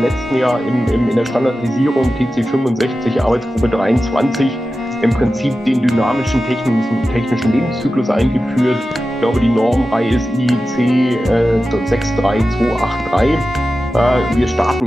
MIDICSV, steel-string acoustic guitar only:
0, 0, Header, 1, 2, 480
1, 0, Start_track
1, 0, Tempo, 768246
1, 1270, Time_signature, 4, 2, 24, 8
1, 9247, End_track
2, 0, Start_track
2, 0, Title_t, "Steel-string acoustic guitar"
2, 0, Program_c, 0, 25
2, 0, Note_on_c, 0, 46, 62
2, 0, Note_on_c, 0, 53, 68
2, 0, Note_on_c, 0, 56, 69
2, 0, Note_on_c, 0, 61, 74
2, 0, Note_on_c, 0, 65, 78
2, 295, Note_off_c, 0, 53, 0
2, 302, Note_off_c, 0, 46, 0
2, 302, Note_off_c, 0, 56, 0
2, 302, Note_on_c, 0, 53, 48
2, 308, Note_off_c, 0, 65, 0
2, 309, Note_on_c, 0, 56, 53
2, 310, Note_off_c, 0, 61, 0
2, 313, Note_on_c, 0, 61, 49
2, 318, Note_on_c, 0, 65, 60
2, 530, Note_off_c, 0, 65, 0
2, 537, Note_on_c, 0, 65, 46
2, 545, Note_off_c, 0, 53, 0
2, 546, Note_off_c, 0, 56, 0
2, 551, Note_off_c, 0, 61, 0
2, 554, Note_on_c, 0, 56, 41
2, 781, Note_off_c, 0, 56, 0
2, 781, Note_on_c, 0, 46, 64
2, 783, Note_off_c, 0, 65, 0
2, 784, Note_on_c, 0, 53, 64
2, 789, Note_on_c, 0, 56, 69
2, 791, Note_on_c, 0, 61, 65
2, 792, Note_on_c, 0, 65, 71
2, 1017, Note_off_c, 0, 65, 0
2, 1025, Note_on_c, 0, 65, 46
2, 1026, Note_off_c, 0, 46, 0
2, 1027, Note_off_c, 0, 53, 0
2, 1027, Note_off_c, 0, 61, 0
2, 1029, Note_off_c, 0, 56, 0
2, 1034, Note_on_c, 0, 61, 46
2, 1042, Note_on_c, 0, 56, 40
2, 1261, Note_off_c, 0, 61, 0
2, 1261, Note_on_c, 0, 51, 63
2, 1263, Note_off_c, 0, 56, 0
2, 1265, Note_on_c, 0, 58, 64
2, 1268, Note_off_c, 0, 65, 0
2, 1269, Note_on_c, 0, 61, 67
2, 1273, Note_on_c, 0, 66, 78
2, 1494, Note_off_c, 0, 66, 0
2, 1501, Note_off_c, 0, 61, 0
2, 1502, Note_on_c, 0, 66, 46
2, 1506, Note_off_c, 0, 51, 0
2, 1508, Note_off_c, 0, 58, 0
2, 1508, Note_on_c, 0, 61, 42
2, 1517, Note_on_c, 0, 58, 40
2, 1739, Note_off_c, 0, 58, 0
2, 1744, Note_on_c, 0, 51, 64
2, 1746, Note_on_c, 0, 58, 71
2, 1747, Note_off_c, 0, 66, 0
2, 1750, Note_off_c, 0, 61, 0
2, 1754, Note_on_c, 0, 66, 76
2, 2220, Note_off_c, 0, 51, 0
2, 2227, Note_off_c, 0, 58, 0
2, 2227, Note_on_c, 0, 51, 53
2, 2234, Note_off_c, 0, 66, 0
2, 2234, Note_on_c, 0, 58, 56
2, 2238, Note_on_c, 0, 61, 53
2, 2241, Note_on_c, 0, 66, 60
2, 2459, Note_off_c, 0, 66, 0
2, 2466, Note_off_c, 0, 61, 0
2, 2467, Note_on_c, 0, 66, 46
2, 2471, Note_off_c, 0, 51, 0
2, 2474, Note_off_c, 0, 58, 0
2, 2474, Note_on_c, 0, 61, 40
2, 2483, Note_on_c, 0, 58, 39
2, 2703, Note_off_c, 0, 58, 0
2, 2706, Note_off_c, 0, 61, 0
2, 2707, Note_on_c, 0, 51, 65
2, 2710, Note_off_c, 0, 66, 0
2, 2710, Note_on_c, 0, 58, 68
2, 2714, Note_on_c, 0, 61, 76
2, 2718, Note_on_c, 0, 66, 70
2, 2938, Note_off_c, 0, 66, 0
2, 2946, Note_off_c, 0, 61, 0
2, 2946, Note_on_c, 0, 66, 49
2, 2951, Note_off_c, 0, 51, 0
2, 2952, Note_off_c, 0, 58, 0
2, 2954, Note_on_c, 0, 61, 46
2, 2962, Note_on_c, 0, 58, 39
2, 3187, Note_on_c, 0, 41, 68
2, 3189, Note_on_c, 0, 48, 59
2, 3190, Note_off_c, 0, 66, 0
2, 3192, Note_off_c, 0, 58, 0
2, 3193, Note_on_c, 0, 53, 69
2, 3194, Note_off_c, 0, 61, 0
2, 3194, Note_on_c, 0, 56, 71
2, 3198, Note_on_c, 0, 60, 72
2, 3199, Note_on_c, 0, 65, 73
2, 3418, Note_off_c, 0, 65, 0
2, 3426, Note_off_c, 0, 60, 0
2, 3426, Note_on_c, 0, 65, 47
2, 3431, Note_off_c, 0, 41, 0
2, 3431, Note_off_c, 0, 56, 0
2, 3432, Note_off_c, 0, 48, 0
2, 3434, Note_off_c, 0, 53, 0
2, 3434, Note_on_c, 0, 60, 45
2, 3438, Note_on_c, 0, 56, 43
2, 3443, Note_on_c, 0, 53, 41
2, 3663, Note_off_c, 0, 53, 0
2, 3665, Note_off_c, 0, 56, 0
2, 3666, Note_on_c, 0, 41, 72
2, 3668, Note_off_c, 0, 60, 0
2, 3668, Note_off_c, 0, 65, 0
2, 3668, Note_on_c, 0, 48, 64
2, 3670, Note_on_c, 0, 53, 62
2, 3673, Note_on_c, 0, 56, 74
2, 3675, Note_on_c, 0, 60, 80
2, 3675, Note_on_c, 0, 65, 79
2, 4146, Note_off_c, 0, 53, 0
2, 4149, Note_on_c, 0, 53, 52
2, 4151, Note_off_c, 0, 41, 0
2, 4151, Note_off_c, 0, 56, 0
2, 4152, Note_off_c, 0, 48, 0
2, 4153, Note_on_c, 0, 56, 53
2, 4156, Note_off_c, 0, 60, 0
2, 4164, Note_off_c, 0, 65, 0
2, 4167, Note_on_c, 0, 65, 55
2, 4383, Note_off_c, 0, 65, 0
2, 4391, Note_on_c, 0, 65, 48
2, 4392, Note_off_c, 0, 53, 0
2, 4395, Note_off_c, 0, 56, 0
2, 4396, Note_on_c, 0, 60, 42
2, 4402, Note_on_c, 0, 56, 42
2, 4406, Note_on_c, 0, 53, 35
2, 4626, Note_on_c, 0, 41, 63
2, 4627, Note_off_c, 0, 53, 0
2, 4628, Note_off_c, 0, 56, 0
2, 4629, Note_on_c, 0, 48, 68
2, 4632, Note_off_c, 0, 60, 0
2, 4633, Note_off_c, 0, 65, 0
2, 4635, Note_on_c, 0, 53, 68
2, 4636, Note_on_c, 0, 56, 69
2, 4639, Note_on_c, 0, 60, 75
2, 4642, Note_on_c, 0, 65, 68
2, 4857, Note_off_c, 0, 65, 0
2, 4865, Note_off_c, 0, 60, 0
2, 4865, Note_on_c, 0, 65, 48
2, 4868, Note_off_c, 0, 56, 0
2, 4871, Note_off_c, 0, 41, 0
2, 4872, Note_off_c, 0, 48, 0
2, 4873, Note_on_c, 0, 60, 43
2, 4875, Note_off_c, 0, 53, 0
2, 4875, Note_on_c, 0, 56, 43
2, 4883, Note_on_c, 0, 53, 41
2, 5104, Note_off_c, 0, 53, 0
2, 5106, Note_off_c, 0, 56, 0
2, 5107, Note_on_c, 0, 49, 62
2, 5110, Note_off_c, 0, 65, 0
2, 5112, Note_on_c, 0, 53, 69
2, 5114, Note_off_c, 0, 60, 0
2, 5114, Note_on_c, 0, 56, 62
2, 5117, Note_on_c, 0, 61, 71
2, 5117, Note_on_c, 0, 65, 72
2, 5341, Note_off_c, 0, 65, 0
2, 5348, Note_off_c, 0, 61, 0
2, 5348, Note_on_c, 0, 65, 43
2, 5351, Note_off_c, 0, 49, 0
2, 5354, Note_off_c, 0, 53, 0
2, 5355, Note_off_c, 0, 56, 0
2, 5355, Note_on_c, 0, 61, 40
2, 5362, Note_on_c, 0, 56, 39
2, 5586, Note_off_c, 0, 56, 0
2, 5587, Note_on_c, 0, 49, 65
2, 5590, Note_on_c, 0, 53, 70
2, 5592, Note_off_c, 0, 65, 0
2, 5593, Note_on_c, 0, 56, 72
2, 5595, Note_off_c, 0, 61, 0
2, 5601, Note_on_c, 0, 65, 69
2, 6061, Note_off_c, 0, 53, 0
2, 6063, Note_on_c, 0, 53, 52
2, 6067, Note_off_c, 0, 56, 0
2, 6070, Note_on_c, 0, 56, 55
2, 6071, Note_off_c, 0, 49, 0
2, 6073, Note_on_c, 0, 61, 52
2, 6079, Note_off_c, 0, 65, 0
2, 6082, Note_on_c, 0, 65, 56
2, 6301, Note_off_c, 0, 65, 0
2, 6308, Note_on_c, 0, 65, 42
2, 6309, Note_off_c, 0, 53, 0
2, 6311, Note_off_c, 0, 61, 0
2, 6312, Note_off_c, 0, 56, 0
2, 6318, Note_on_c, 0, 61, 42
2, 6326, Note_on_c, 0, 56, 39
2, 6545, Note_off_c, 0, 56, 0
2, 6546, Note_on_c, 0, 49, 59
2, 6548, Note_on_c, 0, 53, 70
2, 6549, Note_off_c, 0, 61, 0
2, 6550, Note_off_c, 0, 65, 0
2, 6552, Note_on_c, 0, 56, 63
2, 6557, Note_on_c, 0, 61, 68
2, 6557, Note_on_c, 0, 65, 66
2, 6777, Note_off_c, 0, 65, 0
2, 6784, Note_on_c, 0, 65, 46
2, 6790, Note_off_c, 0, 49, 0
2, 6791, Note_off_c, 0, 53, 0
2, 6793, Note_off_c, 0, 56, 0
2, 6795, Note_off_c, 0, 61, 0
2, 6802, Note_on_c, 0, 56, 41
2, 7023, Note_off_c, 0, 56, 0
2, 7024, Note_on_c, 0, 46, 63
2, 7028, Note_off_c, 0, 65, 0
2, 7028, Note_on_c, 0, 53, 63
2, 7031, Note_on_c, 0, 56, 63
2, 7032, Note_on_c, 0, 61, 70
2, 7035, Note_on_c, 0, 65, 75
2, 7254, Note_off_c, 0, 65, 0
2, 7262, Note_on_c, 0, 65, 49
2, 7265, Note_off_c, 0, 61, 0
2, 7269, Note_off_c, 0, 46, 0
2, 7271, Note_off_c, 0, 53, 0
2, 7272, Note_off_c, 0, 56, 0
2, 7273, Note_on_c, 0, 61, 40
2, 7279, Note_on_c, 0, 56, 39
2, 7500, Note_off_c, 0, 56, 0
2, 7500, Note_on_c, 0, 46, 69
2, 7502, Note_off_c, 0, 61, 0
2, 7507, Note_off_c, 0, 65, 0
2, 7508, Note_on_c, 0, 56, 66
2, 7509, Note_on_c, 0, 61, 67
2, 7979, Note_off_c, 0, 56, 0
2, 7981, Note_on_c, 0, 53, 56
2, 7986, Note_off_c, 0, 46, 0
2, 7986, Note_on_c, 0, 56, 53
2, 7990, Note_off_c, 0, 61, 0
2, 7992, Note_on_c, 0, 61, 60
2, 7997, Note_on_c, 0, 65, 54
2, 8213, Note_off_c, 0, 65, 0
2, 8221, Note_off_c, 0, 61, 0
2, 8221, Note_on_c, 0, 65, 49
2, 8226, Note_off_c, 0, 53, 0
2, 8229, Note_off_c, 0, 56, 0
2, 8229, Note_on_c, 0, 61, 44
2, 8237, Note_on_c, 0, 56, 40
2, 8459, Note_off_c, 0, 56, 0
2, 8460, Note_off_c, 0, 61, 0
2, 8461, Note_on_c, 0, 46, 64
2, 8462, Note_off_c, 0, 65, 0
2, 8463, Note_on_c, 0, 53, 67
2, 8466, Note_on_c, 0, 56, 64
2, 8468, Note_on_c, 0, 61, 66
2, 8469, Note_on_c, 0, 65, 68
2, 8696, Note_off_c, 0, 65, 0
2, 8704, Note_on_c, 0, 65, 44
2, 8706, Note_off_c, 0, 46, 0
2, 8707, Note_off_c, 0, 53, 0
2, 8707, Note_off_c, 0, 61, 0
2, 8708, Note_off_c, 0, 56, 0
2, 8715, Note_on_c, 0, 61, 46
2, 8718, Note_on_c, 0, 56, 44
2, 8944, Note_on_c, 0, 51, 61
2, 8945, Note_off_c, 0, 61, 0
2, 8947, Note_off_c, 0, 65, 0
2, 8948, Note_off_c, 0, 56, 0
2, 8950, Note_on_c, 0, 58, 63
2, 8952, Note_on_c, 0, 61, 64
2, 8956, Note_on_c, 0, 66, 68
2, 9170, Note_off_c, 0, 66, 0
2, 9177, Note_on_c, 0, 66, 44
2, 9180, Note_off_c, 0, 61, 0
2, 9186, Note_off_c, 0, 58, 0
2, 9187, Note_off_c, 0, 51, 0
2, 9187, Note_on_c, 0, 61, 45
2, 9193, Note_on_c, 0, 58, 42
2, 9247, Note_off_c, 0, 58, 0
2, 9247, Note_off_c, 0, 61, 0
2, 9247, Note_off_c, 0, 66, 0
2, 9247, End_track
0, 0, End_of_file